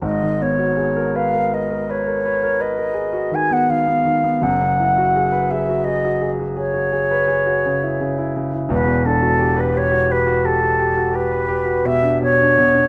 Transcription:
<<
  \new Staff \with { instrumentName = "Flute" } { \time 12/8 \key fis \major \tempo 4. = 56 dis''8 cis''4 eis''8 dis''8 cis''4 dis''4 gis''16 fis''16 eis''4 | fis''4. e''8 dis''8. r16 cis''2~ cis''8 r8 | b'8 a'8. b'16 cis''8 b'8 a'4 b'4 e''8 cis''4 | }
  \new Staff \with { instrumentName = "Grand piano" } { \time 12/8 \key fis \major <gis,, gis,>16 dis16 b16 fis'16 gis'16 ais'16 b'16 ais'16 b'16 ais'16 b'16 ais'16 b'16 ais'16 b'16 ais'16 gis'16 fis'16 dis16 b16 dis16 b16 dis16 b16 | <fis,, fis,>16 cis16 e'16 fis'16 gis'16 b'16 gis'16 fis'16 gis'16 fis'16 gis'16 fis'16 gis'16 fis'16 gis'16 b'16 gis'16 fis'16 cis16 e'16 cis16 e'16 cis16 e'16 | <e,, e,>16 b,16 d'16 fis'16 g'16 b'16 g'16 fis'16 g'16 fis'16 g'16 fis'16 g'16 fis'16 g'16 b'16 g'16 fis'16 b,16 d'16 b,16 d'16 b,16 d'16 | }
>>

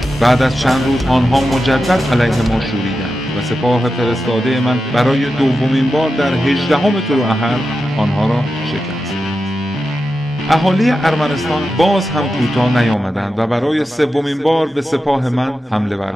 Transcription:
<<
  \new Staff \with { instrumentName = "Distorted electric guitar" } { \clef bass \time 4/4 \key d \minor \tempo 4 = 93 <d, d>4 <ees, ees>8 <f, f>8 <g, g>4 <d, d>4 | <d, d>4 <ees, ees>8 <f, f>4 <a, a>4 <d, d>8 | <d, d>4 <ees, ees>8 <f, f>4 <a, a>4 <d, d>8 | <d, d>4 <ees, ees>8 <f, f>8 <g, g>4 <d, d>4 |
<d, d>4 <ees, ees>8 <f, f>8 <g, g>4 <d, d>4 | }
  \new Staff \with { instrumentName = "Distorted electric guitar" } { \clef bass \time 4/4 \key d \minor <d, d>4 <ees, ees>8 <f, f>8 <g, g>4 <d, d>4 | <d, d>4 <ees, ees>8 <f, f>4 <a, a>4 <d, d>8 | <d, d>4 <ees, ees>8 <f, f>4 <a, a>4 <d, d>8 | <d, d>4 <ees, ees>8 <f, f>8 <g, g>4 <d, d>4 |
<d, d>4 <ees, ees>8 <f, f>8 <g, g>4 <d, d>4 | }
  \new Staff \with { instrumentName = "Fingered electric bass" } { \clef bass \time 4/4 \key d \minor d,,4 ees,,8 f,,8 g,,4 d,,4 | r1 | r1 | r1 |
r1 | }
  \new DrumStaff \with { instrumentName = "Drums" } \drummode { \time 4/4 <hho bd>4 <hho sn>8 bd8 sn16 sn8 sn16 sn8 sn16 bd16 | r4 r4 r4 r4 | r4 r4 r4 r4 | r4 r4 r4 r4 |
r4 r4 r4 r4 | }
>>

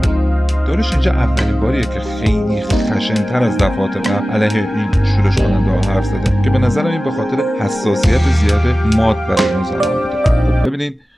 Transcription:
<<
  \new Staff \with { instrumentName = "Analog synth pad" } { \time 6/8 \key ees \major \tempo 4. = 45 <c' c'' ees'' f''>2. | <c' bes' g'' aes''>2.~ | <c' bes' g'' aes''>2. | <g' f'' g'' d'''>2. | }
  \new Staff \with { instrumentName = "FM electric piano" } { \time 6/8 \key ees \major r2 r16 g'16 aes'16 c''16~ | c''16 r2 r8. | r2 aes'16 c''16 bes'16 g'16~ | g'16 r4 r16 <c' c''>8 <d' d''>8 <ees' ees''>8 | }
  \new Staff \with { instrumentName = "FM electric piano" } { \time 6/8 \key ees \major <f aes c' ees'>4 r8 <f aes c' ees'>4 r8 | <g bes c' ees'>4 r8 <g bes c' d'>4 r8 | <g bes c' ees'>4 r2 | <f g f'>2. | }
  \new Staff \with { instrumentName = "Fingered electric bass" } { \clef bass \time 6/8 \key ees \major des,4 c,2 | aes,,2~ aes,,8 g,,8 | aes,,4 g,,8 r4. | ees,2~ ees,8 bes,,8 | }
  \new DrumStaff \with { instrumentName = "Drums" } \drummode { \time 6/8 <hh bd>8 hh8 hh8 <hh ss>8 hh8 <hh bd>8 | <hh bd>8 hh8 <hh bd>8 <hh ss>8 hh8 <hh bd>8 | <hh bd>8 hh8 <hh bd>8 r4. | <cymc hh bd>8 hh8 hh8 <hh sn>8 hh8 <hh bd>8 | }
>>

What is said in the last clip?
دارش اینجا اولین باریه که خیلی خشنتر از دفعات قبل علیه این شورش کننده ها حرف زده که به نظرم این به خاطر حساسیت زیاد ماد برای اون زمان بوده. خب ببینید